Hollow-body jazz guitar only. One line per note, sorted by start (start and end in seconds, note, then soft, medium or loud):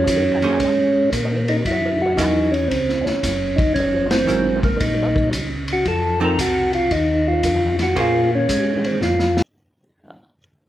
0.42 0.58 A#3 medium
0.42 0.59 C#4 medium
0.42 0.59 G#4 medium
0.42 0.59 C5 medium
2.17 2.49 F#3 soft
2.17 2.49 C#4 medium
2.17 2.50 E4 medium
2.17 2.50 A#4 medium
4.27 4.59 F#3 medium
4.27 4.59 C#4 medium
4.27 4.60 E4 medium
4.27 4.60 A#4 medium
6.20 6.36 F3 medium
6.20 6.37 C4 medium
6.20 6.37 D#4 medium
6.20 6.37 A4 medium
7.95 8.28 A#3 medium
7.95 8.28 C#4 medium
7.95 8.28 G#4 medium
7.95 8.28 C5 medium